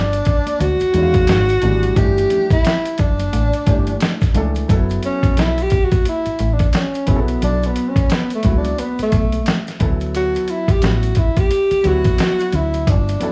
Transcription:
Already playing: G1 D4
0.13 closed hi-hat, maracas
0.25 kick, closed hi-hat, low conga, maracas
0.46 closed hi-hat, high conga, maracas
0.60 D2 F#4, closed hi-hat, maracas
0.80 muted fingered electric bass stroke, closed hi-hat, maracas
0.93 E2 D#3 G#3 C#4 E4, closed hi-hat, maracas
1.02 F5
1.14 kick, closed hi-hat, high conga, maracas
1.27 G#1, snare, closed hi-hat, maracas
1.48 closed hi-hat, maracas
1.61 G#1 E3 G3 A3 D4, closed hi-hat, low conga, maracas
1.83 closed hi-hat, maracas
1.95 G1 E3 A3 D4 G4, kick, closed hi-hat, maracas
2.17 closed hi-hat, maracas
2.30 closed hi-hat, low conga, maracas
2.50 E4, kick, closed hi-hat, high conga, maracas
2.64 snare, closed hi-hat, maracas
2.85 closed hi-hat, maracas
2.98 F#1 D4, kick, closed hi-hat, low conga, maracas
3.19 closed hi-hat, high conga, maracas
3.33 A1, closed hi-hat, maracas
3.53 closed hi-hat, maracas
3.66 G1 E3 A3 C#4 G4, kick, closed hi-hat, maracas
3.74 D4
3.87 closed hi-hat, high conga, maracas
4.00 snare, closed hi-hat, maracas
4.21 kick, snare, closed hi-hat, maracas
4.34 C#2 E3 A3 D4 A4, closed hi-hat, low conga, maracas
4.55 closed hi-hat, maracas
4.68 F#1 F#3 B3 E4 A4, kick, closed hi-hat, maracas
4.89 closed hi-hat, maracas
5.03 C#4, closed hi-hat, maracas
5.23 kick, closed hi-hat, high conga, maracas
5.37 B1 E4, snare, closed hi-hat, maracas
5.58 closed hi-hat, maracas
5.63 G4
5.70 kick, closed hi-hat, low conga, maracas
5.85 F#4
5.92 kick, closed hi-hat, high conga, maracas
6.05 E4, closed hi-hat, high conga, maracas
6.26 muted fingered electric bass stroke, closed hi-hat, maracas
6.39 A1, closed hi-hat, maracas
6.53 D4
6.59 kick, closed hi-hat, high conga, maracas
6.70 D4, closed hi-hat
6.75 C#4, snare, maracas
6.94 closed hi-hat, maracas
7.06 B1 F#3 B3 E4 G#4, kick, closed hi-hat, low conga, maracas
7.16 A4
7.21 B3
7.28 closed hi-hat, maracas
7.42 B1 D4, closed hi-hat, maracas
7.62 closed hi-hat, maracas
7.67 B3
7.76 closed hi-hat, maracas
7.89 C#4
7.96 kick, closed hi-hat, high conga, maracas
8.10 B3, snare, closed hi-hat, maracas
8.30 closed hi-hat, maracas
8.34 A3
8.43 C#2 F#3 B3 E4 F#4, kick, closed hi-hat, low conga, maracas
8.57 D4
8.65 closed hi-hat, high conga, maracas
8.78 B3, closed hi-hat, high conga, maracas
8.98 A3, muted fingered electric bass stroke, closed hi-hat, maracas
9.12 B1, kick, closed hi-hat, maracas
9.32 closed hi-hat, high conga, maracas
9.46 snare, closed hi-hat, maracas
9.67 snare, closed hi-hat, maracas
9.79 D2 E3 B3 E4 A4, kick, closed hi-hat, low conga, maracas
9.86 F#3
10.00 closed hi-hat, maracas
10.14 F#4, closed hi-hat, maracas
10.34 closed hi-hat, maracas
10.48 E4, closed hi-hat, maracas
10.68 G4, kick, closed hi-hat, high conga, maracas
10.81 A1 F#3 B3 E4 F#4, snare, closed hi-hat, maracas
11.03 closed hi-hat, maracas
11.15 E4, kick, closed hi-hat, low conga, maracas
11.37 G4, kick, closed hi-hat, high conga, maracas
11.51 closed hi-hat, high conga, maracas
11.71 muted fingered electric bass stroke, closed hi-hat, maracas
11.83 D2 F#3 B3 E4 F#4, closed hi-hat, maracas
12.04 kick, closed hi-hat, high conga, maracas
12.18 snare, closed hi-hat, maracas
12.39 closed hi-hat, maracas
12.53 D2 E4, closed hi-hat, low conga, maracas
12.74 closed hi-hat, maracas
12.87 G1 D4, kick, closed hi-hat, maracas
13.08 closed hi-hat, high conga, maracas
13.20 F#3 B3 E4 A4, closed hi-hat, low conga, maracas

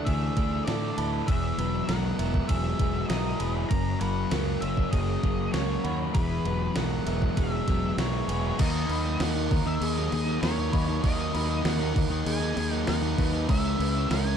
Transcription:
Already playing: D3 A3 D4
0.05 D2 E3 A3 G#4 E5, kick, ride
0.37 D2 D3 A3 G#4, kick, ride
0.65 A2 A3 D4 A4 D5, snare, ride
0.98 D2 E4 A4 B4, ride
1.27 E1 E2 E3 G#4 E5, kick, ride
1.58 E1 F#3 B3 B4, snare, ride
1.88 B1 F#3 G#3 A#4 F#5, snare, ride
2.19 E1 B3 E4 A#4, ride
2.34 kick
2.48 E1 F#3 G#3 G#4 E5, kick, ride
2.79 E1 F#3 B3 G#4, kick, ride
3.09 B1 G#3 E4 A#4 D#5, snare, ride
3.40 E1 E4 G#4 B4, ride
3.69 F#1 F#2 A#4 A#5, kick, ride
4.00 F#1 F#3 A#3 F#5 B5, ride
4.31 C#2 F#3 A#3 A#4, snare, ride
4.61 F#1 C#4 A#4 E5, ride
4.77 kick
4.91 F#1 F#3 A#3 G#4 D#5, kick, ride
5.23 F#1 F#3 A#3 G#4, kick, ride
5.53 C#2 A#3 C#4 A#4 C#5, snare, ride
5.84 D#2 F#4 B5, ride
6.14 E1 E2 E3 G#4 B4, kick, ride
6.45 E1 F#3 B3 B4, ride
6.75 B1 F#3 G#3 A#4 F#5, snare, ride
7.06 E1 B3 E4 A#4, ride
7.22 kick
7.37 E1 F#3 G#3 G#4 E5, kick, ride
7.68 E1 F#3 B3 G#4, kick, ride
7.97 B1 G#3 E4 A#4 C#5, snare, ride
8.28 E1 F#4 G#4 B4, ride
8.58 D#2 D#3 F#3 A#3 D#4 A#4 D#5, kick, crash
8.89 D#2 D#3 A#3 D#4 B5, crash
9.05 F#3 A#3 D#4
9.20 D#2 D#3 F#3 A#3 D#4 A#4 F#5, snare, crash
9.35 A#3 D#4
9.51 D#2 D#3 F#3 A#3 D#4 A#4, muted distorted electric guitar stroke, kick, crash
9.66 A#3 D#4 E5, muted overdriven electric guitar stroke
9.81 D#2 G#4 E5, crash
9.92 D#4 D#5
9.97 F#3 A#3 D#4
10.12 D#2 D#3 A#3 D#4 G#4, muted overdriven electric guitar stroke, snare, crash
10.26 F#3 A#3 D#4
10.41 D#2 D#3 F#3 A#3 D#4 A#4 C#5, snare, crash
10.45 D#4
10.58 A#3 D#4
10.71 D#2 D#3 F#3 A#3 D#4 B5, kick, crash
10.86 F#3 A#3 D#4
10.91 A#3
11.02 D#2 D#3 F#3 A#3 D#4 A#4 D#5, kick, crash
11.06 D#4
11.34 D#2 D#3 A#3 D#4 B5, crash
11.48 F#3 A#3 D#4
11.63 D#2 D#3 F#3 A#3 D#4 A#4 F#5, snare, crash
11.80 A#3 D#4
11.94 D#2 D#3 F#3 A#3 D#4 A#4, muted distorted electric guitar stroke, kick, crash
12.10 A#3 D#4, muted overdriven electric guitar stroke
12.26 D#2 G#4 G#5, crash
12.40 F#3 A#3 D#4
12.56 D#2 D#3 A#3 D#4 G#4, muted overdriven electric guitar stroke, snare, crash
12.71 F#3 A#3 D#4 F#5
12.87 D#2 D#3 F#3 A#3 D#4 A#4 F#5, snare, crash
13.02 A#3 D#4
13.18 D#2 D#3 F#3 A#3 D#4 B4, kick, crash
13.32 A#3 D#4
13.36 F#3
13.48 C#2 C#3 G#3 C#4 E4 A#4 E5, kick, crash
13.78 C#2 C#3 G#3 C#4 B4, crash
13.94 G#3 C#4 E4
14.09 C#2 C#3 G#3 C#4 E4 A#4 G#5, snare, crash
14.25 G#3 C#4

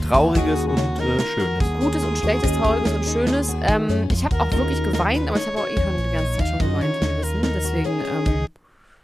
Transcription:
Already playing: D#2 F4
0.14 D#2 F#4, kick, closed hi-hat, shaker
0.34 D#2 D#3 C#4 F#4 G#4, kick, closed hi-hat, shaker
0.56 closed hi-hat
0.68 F#4
0.77 C#4, snare, closed hi-hat, shaker
0.98 D#4 A#4, snare, closed hi-hat
1.19 F4 A#4, snare, closed hi-hat, shaker
1.40 F#4, snare, closed hi-hat
1.60 D#2 G#4, kick, closed hi-hat, shaker
1.81 C#4, closed hi-hat, shaker
2.02 F4, snare, closed hi-hat
2.23 D#2 F#4, closed hi-hat, shaker
2.43 D#2 D#3 C#4 F#4 G#4, kick, closed hi-hat, shaker
2.65 D#2, kick, closed hi-hat
2.85 D#2 C#4, snare, closed hi-hat, shaker
3.06 D#4, closed hi-hat, shaker
3.27 F4, snare, closed hi-hat, shaker
3.48 F#4, closed hi-hat, shaker
3.68 D#3, kick, closed hi-hat, shaker
3.89 F#2 C#4, snare, closed hi-hat, shaker
4.10 F2 F4, kick, snare, closed hi-hat
4.31 D#2 F#4 A#4, kick, closed hi-hat, shaker
4.51 D#2 D#3 C#4 D#4 F4 F#4 G#4 A#4, kick, closed hi-hat
4.73 closed hi-hat
4.93 D#4 A#4, snare, closed hi-hat
5.14 F4 B4, snare, closed hi-hat
5.35 D#4 C#5, snare, closed hi-hat
5.56 F#4 C#5, snare, closed hi-hat
5.77 D#2 C#4, kick, closed hi-hat
5.97 A#1, closed hi-hat
6.18 D#4, closed hi-hat
6.39 D#2 D#4 F5, kick, closed hi-hat
6.59 F#2 D#3 C#4 D#4 F4 F#4 G#4 D#5, kick, closed hi-hat
6.81 D#3 C#5, closed hi-hat
7.01 D#2 D#4, snare, closed hi-hat
7.22 F4 A#4, closed hi-hat
7.43 D#4 A#4, snare, closed hi-hat
7.64 F#4, closed hi-hat
7.85 C#4 G#4, closed hi-hat
8.05 closed hi-hat
8.26 C#2 D#4, kick, closed hi-hat

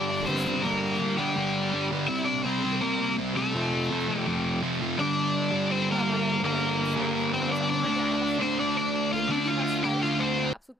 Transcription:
Already playing: G2 D3 G3 D4 D5
0.26 G2 D3 G3 C4 C5
0.46 G2 D3 G3
0.62 G2 D3 G3 A#3 A#4
0.99 G2 D3 G3
1.17 G2 D3 G3 G4
1.36 G2 D3 G3
1.73 G2 D3 G3
1.91 G2 D3 G3
2.08 C3 G3 C4 E4 E5
2.25 D4 D5
2.44 C3 G3 C4 C5
2.63 C3 G3 C4
2.81 C3 G3 A#3 C4 A#4
3.17 C3 G3 C4
3.35 C3 G3 A3 C4 A4
3.54 F2 C3 F3
3.90 F2 C3 F3
4.08 F2 C3 F3
4.20 G4
4.26 F2 C3 F3
4.62 F2 C3 F3
4.81 F2 C3 F3
4.97 G2 D3 G3 D4 D5
5.51 G2 D3 G3
5.71 C4 C5
5.91 A#3 A#4
6.41 G2 D3 G3 A#3
6.45 A#4
6.96 G2 D3 G3
7.33 C4 C5
7.52 D4 D5
7.70 D4 D5
7.85 D3 A3 D4
8.39 A3 C4 D4 C5
8.43 D3
8.59 D4 D5
8.77 D4 D5
9.13 F4 F5
9.28 D3 A3 D4 D5
9.48 F4 F5
9.83 D3 A3 D4 G4 G5
10.03 F4 F5
10.19 C4 C5

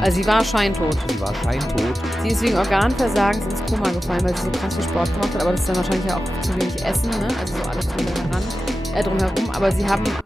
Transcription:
Already playing: E3 B3 E4
0.06 E1, kick, closed hi-hat
0.14 tambourine
0.23 closed hi-hat, tambourine
0.31 cross-stick, closed hi-hat
0.40 snare, closed hi-hat
0.57 closed hi-hat, tambourine
0.66 cross-stick
0.75 closed hi-hat
0.92 E1, kick, closed hi-hat, tambourine
1.00 closed hi-hat
1.09 snare, closed hi-hat
1.18 kick, tambourine
1.26 E1, closed hi-hat, tambourine
1.35 cross-stick
1.43 kick, closed hi-hat
1.52 tambourine
1.61 closed hi-hat, tambourine
1.69 cross-stick, closed hi-hat
1.78 D2, snare, closed hi-hat
1.95 E2, closed hi-hat, tambourine
2.04 cross-stick, snare
2.12 closed hi-hat
2.21 cross-stick
2.30 kick, closed hi-hat, tambourine
2.38 closed hi-hat
2.47 G1, snare, closed hi-hat
2.56 cross-stick, tambourine
2.64 closed hi-hat, tambourine
2.81 E1 D4, kick, closed hi-hat
2.90 tambourine
2.99 closed hi-hat, tambourine
3.07 cross-stick, closed hi-hat
3.16 snare, closed hi-hat
3.33 closed hi-hat, tambourine
3.42 cross-stick
3.50 closed hi-hat
3.68 E1, kick, closed hi-hat, tambourine
3.76 closed hi-hat
3.85 snare, closed hi-hat
3.93 kick, tambourine
4.02 E1, closed hi-hat, tambourine
4.11 cross-stick
4.19 kick, closed hi-hat
4.28 tambourine
4.37 closed hi-hat, tambourine
4.45 cross-stick, closed hi-hat
4.54 D2, snare, closed hi-hat
4.71 E2, closed hi-hat, tambourine
4.80 cross-stick, snare
4.88 closed hi-hat
4.97 cross-stick
5.05 kick, closed hi-hat, tambourine
5.14 closed hi-hat
5.23 E1, snare, closed hi-hat
5.31 cross-stick, tambourine
5.40 closed hi-hat, tambourine
5.57 E1, kick, closed hi-hat
5.66 tambourine
5.74 closed hi-hat, tambourine
5.83 cross-stick, closed hi-hat
5.92 snare, closed hi-hat
6.09 closed hi-hat, tambourine
6.18 cross-stick
6.26 closed hi-hat
6.43 E1, kick, closed hi-hat, tambourine
6.52 closed hi-hat
6.61 snare, closed hi-hat
6.69 kick, tambourine
6.78 E1, closed hi-hat, tambourine
6.86 cross-stick
6.95 kick, closed hi-hat
7.04 tambourine
7.12 closed hi-hat, tambourine
7.21 cross-stick, closed hi-hat
7.30 D2, snare, closed hi-hat
7.38 tambourine
7.47 E1, closed hi-hat, tambourine
7.56 cross-stick, snare
7.64 closed hi-hat
7.73 cross-stick, tambourine
7.81 E1, kick, closed hi-hat, tambourine
7.90 closed hi-hat
7.99 snare, closed hi-hat, high tom
8.07 kick, cross-stick, snare, tambourine
8.16 snare, closed hi-hat, tambourine
8.24 mid tom
8.33 E1 A3 E4, kick, closed hi-hat, crash
8.42 tambourine
8.50 closed hi-hat, tambourine
8.59 cross-stick, closed hi-hat
8.68 snare, closed hi-hat
8.85 closed hi-hat, tambourine
8.93 cross-stick
9.02 closed hi-hat
9.19 E1, kick, closed hi-hat, tambourine
9.28 closed hi-hat
9.37 snare, closed hi-hat
9.45 kick, tambourine
9.54 E1, closed hi-hat, tambourine
9.62 cross-stick
9.71 kick, closed hi-hat
9.80 tambourine
9.88 closed hi-hat, tambourine
9.97 cross-stick, closed hi-hat
10.05 D2, snare, closed hi-hat

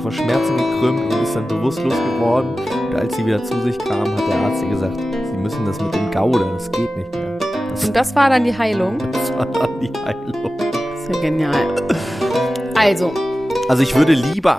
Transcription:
Already playing: C3 E3 B3 G4
0.18 D#4
0.29 A2 E3 G3 C#4
0.34 E4
0.58 E4
0.97 C#4
1.10 D3 A3 C4 F4
1.49 E3
1.77 F3
1.90 G2 D3 B3 D4 E4
2.57 G4
2.67 C3 A4
2.71 G3 B3 B4
3.13 A4
3.38 B3
3.51 G4
3.80 A4
3.86 G4
3.92 F4
4.05 G4
4.17 G3 E4
4.31 C3 E3 A#3 C4
4.98 C4
5.13 A#3
5.52 D3
5.79 E3
5.92 F3 A3 E4 A4
6.33 B4
6.73 C5
7.13 F3
7.40 G3 D5
7.53 G#2 C4 D#4
8.21 D#4
8.35 D#4
8.73 A#2
9.00 C3
9.13 C#3 G#3 C4 F4 C5
9.54 A#4
9.94 G#4
10.34 F4
10.59 G#3 F4
10.73 D3 D4 F4 D5
11.13 C5
11.41 F4
11.53 G2 D3 B3 F4 B4
11.94 A2
12.21 B2 G4
12.30 C3 G3 A#4
12.35 B3 B4
12.75 A4
13.02 E4
13.16 G4
13.50 A#4
13.55 B4
13.80 G3
13.92 C3 G4 A4
14.23 G4

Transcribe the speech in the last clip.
vor Schmerzen gekrümmt und ist dann bewusstlos geworden. Und als sie wieder zu sich kam, hat der Arzt ihr gesagt, sie müssen das mit dem Gouda, das geht nicht mehr. Das, Und das war dann die Heilung. das war dann die Heilung. Ist ja genial. Also, Also ich würde lieber